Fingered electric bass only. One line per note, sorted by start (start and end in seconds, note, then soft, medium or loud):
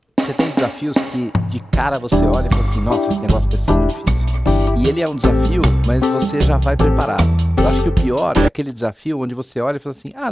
2.13 2.48 E1 medium
2.52 2.87 G1 medium
3.30 3.65 G1 medium
3.69 3.87 E1 medium
4.08 4.43 B1 medium
4.47 4.82 G1 medium
5.25 5.60 A1 medium
5.64 5.99 C2 loud
6.42 6.77 C2 medium
6.81 6.99 A1 medium
7.20 7.54 E2 medium
7.58 7.93 F#1 medium
8.37 8.48 E1 medium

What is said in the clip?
você tem desafios que de cara você olha e fala assim: nossa, esse negócio deve ser muito difícil. E ele é um desafio, mas você já vai preparado. Eu acho que o pior é aquele desafio onde você olha e fala assim: ah,